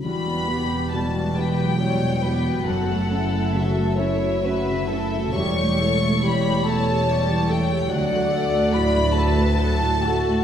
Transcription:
<<
  \new Staff \with { instrumentName = "Violin section" } { \time 6/8 \key e \dorian \tempo 4. = 46 b''4 a''8 g''4. | fis''4 e''8 e''4. | cis'''4 b''8 a''4 g''8 | fis''4 b''8 a''4. | }
  \new Staff \with { instrumentName = "Violin section" } { \time 6/8 \key e \dorian r4. b'8 cis''8 b'8 | a'4. cis''8 b'8 a'8 | cis''2. | d''4. b'8 a'8 fis'8 | }
  \new Staff \with { instrumentName = "Viola section" } { \time 6/8 \key e \dorian <g fis'>8 <b g'>8 <g fis'>8 <b g'>8 <fis g>8 <b g'>8 | <fis fis'>8 <a e'>8 <fis fis'>8 <a e'>8 <fis fis'>8 <a e'>8 | <g g'>8 <a a'>8 <g g'>8 <a a'>8 <g g'>8 <a a'>8 | <fis fis'>8 <a a'>8 <fis fis'>8 <a a'>8 <fis fis'>8 <a a'>8 | }
  \new Staff \with { instrumentName = "Grand piano" } { \time 6/8 \key e \dorian e,16 b16 e'16 b16 b,16 b16 e'16 fis16 e'16 b,16 e'16 fis'16 | fis,16 a16 cis'16 a16 cis16 a16 cis'16 fis'16 cis'16 cis16 cis'16 fis'16 | e,16 a16 e'16 a16 e16 a16 e'16 g'16 e'16 e16 e'16 g'16 | d,16 a16 fis'16 a16 a,16 a16 fis'16 a16 fis'16 a,16 fis'16 a16 | }
  \new Staff \with { instrumentName = "Cello section" } { \clef bass \time 6/8 \key e \dorian e,2. | fis,2. | e,2. | d,2. | }
  \new Staff \with { instrumentName = "Double bass section" } { \clef bass \time 6/8 \key e \dorian e,,2. | fis,,2. | e,,2. | d,2. | }
>>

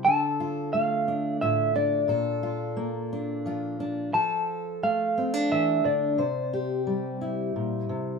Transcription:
<<
  \new Staff \with { instrumentName = "Clean electric guitar" } { \time 3/4 \key d \minor \tempo 4 = 88 a''4 f''4 e''8 d''8~ | d''4. r4. | a''4 f''4 e''8 d''8~ | d''4. r4. | }
  \new Staff \with { instrumentName = "Steel-string acoustic guitar" } { \time 3/4 \key d \minor << { a'8 f'4 d'8 f'8 d'8 | a'8 f'4 d'8 f'8 d'8 | a'4. c'16 d'4~ d'16 | c''8 g'4 e'4. | } \\ { d4 a4 a,4 | bes,4 bes4 f4 | f4 a4 e8 d8 | c4 g4 bes,8 c8 | } >> }
>>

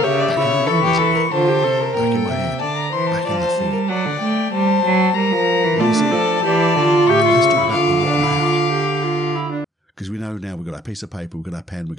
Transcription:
<<
  \new Staff \with { instrumentName = "Violin" } { \time 3/4 \key c \dorian \tempo 4 = 93 e''4 cis'''4 a''4 | g''4 a''16 bes''16 c'''16 a''4~ a''16 | fis''8 g''8 a''4 bes''4 | \key d \minor a''2 cis'''4 |
d'''2~ d'''8 r8 | }
  \new Staff \with { instrumentName = "Violin" } { \time 3/4 \key c \dorian cis''16 d''16 cis''8 a'16 g'16 a'16 bes'16 c''4 | bes'16 a'16 e''8 d''8 c''8 d''16 c''8 bes'16 | d''4 c''4 bes'4 | \key d \minor d''4 d''4 e''4 |
f''2~ f''8 r8 | }
  \new Staff \with { instrumentName = "Viola" } { \time 3/4 \key c \dorian g'8 e'4. f'16 g'16 a'16 bes'16 | r2. | r2. | \key d \minor f'16 d'16 a'8 g'8 f'8 g'16 f'8 e'16 |
f'8 d'16 e'16 f'8 g'8 f'8 e'16 d'16 | }
  \new Staff \with { instrumentName = "Cello" } { \clef bass \time 3/4 \key c \dorian cis8 cis8 e4 d8 c8 | bes,8 c8 d8 e8 f8 g8 | fis16 d16 a8 g8 fis8 g16 f8 e16 | \key d \minor a8 f8 e8 d8 a,8 cis8 |
d2~ d8 r8 | }
>>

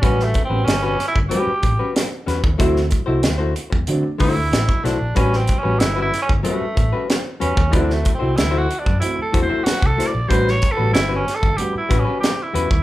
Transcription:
<<
  \new Staff \with { instrumentName = "Hollow-body jazz guitar" } { \time 4/4 \key a \mixolydian \tempo 4 = 94 <g cis' fis' b'>16 r8 <g cis' fis' b'>16 r16 <g cis' fis' b'>16 r8 <g cis' fis' b'>16 r8 <g cis' fis' b'>16 r8 <g cis' fis' b'>16 r16 | <a e' fis' c''>16 r8 <a e' fis' c''>16 r16 <a e' fis' c''>16 r4 <a e' fis' c''>16 r8. <a e' fis' c''>16 r16 | <g cis' fis' b'>16 r8 <g cis' fis' b'>16 r16 <g cis' fis' b'>16 r8 <g cis' fis' b'>16 r8 <g cis' fis' b'>16 r8 <g cis' fis' b'>16 r16 | <a e' fis' c''>16 r8 <a e' fis' c''>16 r16 <a e' fis' c''>16 r4 <a e' fis' c''>16 <a e' fis' c''>16 r8 <a e' fis' c''>16 r16 |
<g cis' fis' b'>16 r8 <g cis' fis' b'>16 r16 <g cis' fis' b'>16 r4 <g cis' fis' b'>16 <g cis' fis' b'>16 r8 <g cis' fis' b'>16 r16 | }
  \new Staff \with { instrumentName = "Tenor saxophone" } { \time 4/4 \key a \mixolydian \tuplet 3/2 { cis'8 a8 c'8 cis'8 cis'8 e'8 } g'4 r4 | r2 r8 e'4 d'8 | \tuplet 3/2 { cis'8 c'8 cis'8 e'8 e'8 cis'8 } a4 r8 cis'8 | \tuplet 3/2 { d'8 a8 c'8 e'8 fis'8 d'8 e'8 a'8 c''8 fis'8 a'8 d''8 } |
\tuplet 3/2 { c''8 cis''8 a'8 e'8 cis'8 a'8 g'8 e'8 cis'8 g'8 e'4 } | }
  \new Staff \with { instrumentName = "Upright piano" } { \time 4/4 \key a \mixolydian <g b cis' fis'>16 r8 <g b cis' fis'>16 r16 <cis' fis'>16 r8 <g b cis' fis'>16 r16 <cis' a'>16 <cis' fis'>16 r4 | <fis a c' e'>16 r8 <fis a c' e'>16 r16 <c' e'>16 r8 <fis a c' d'>16 r16 <c' d'>16 <c' e'>16 r4 | <g b cis' fis'>16 r8 <g b cis' fis'>16 r16 fis'16 r8 <g b cis' a'>16 r16 <cis' a'>16 <cis' g'>16 r4 | <fis a c' e'>16 r8 <fis a c' e'>16 r16 <c' d'>16 r8 <fis a c' e'>16 r16 <c' d'>16 <c' e'>16 r4 |
<g b cis' fis'>16 r8 <g b cis' fis'>16 r16 <cis' fis'>16 r8 <g b cis' fis'>16 r16 <cis' fis'>16 r4 r16 | }
  \new Staff \with { instrumentName = "Fingered electric bass" } { \clef bass \time 4/4 \key a \mixolydian a,,8 r16 a,,16 g,,8 r16 g,,16 r8 a,,16 r8. e,16 dis,16 | d,8 r16 c,16 d,8 r16 e,16 d16 r16 d16 d,16 a,,16 r16 b,,16 bes,,16 | a,,8 r16 a,,16 g,,8 r16 g,,16 r8 a,,16 r8. e,16 dis,16 | d,8 r16 c,16 d,8 r16 fis,16 r8 e,16 r8 c,16 r16 bes,,16 |
a,,8 r16 a,,16 g,,8 r16 g,,16 r8 a,,16 r8. e,16 dis,16 | }
  \new DrumStaff \with { instrumentName = "Drums" } \drummode { \time 4/4 <hh bd>16 sn16 <hh bd>8 <hh sn>8 <hh sn>16 bd16 hh8 <hh bd>8 <hh sn>8 <hh sn>16 bd16 | <hh bd>16 sn16 <hh bd>8 <hh sn>8 hh16 bd16 hh8 <hho bd>8 <hh sn>16 bd16 <hh sn>8 | <hh bd>16 sn16 <hh bd>8 <hh sn>8 <hh sn>16 bd16 hh8 <hh bd>8 <hh sn>8 hh16 bd16 | <hh bd>16 sn16 <hh bd>8 <hh sn>8 hh16 bd16 hh8 <hh bd>8 <hh sn>16 bd16 <hh sn>8 |
<hh bd>16 sn16 <hh bd>8 <hh sn>8 <hh sn>16 bd16 hh8 <hh bd>8 <hh sn>8 hh16 bd16 | }
>>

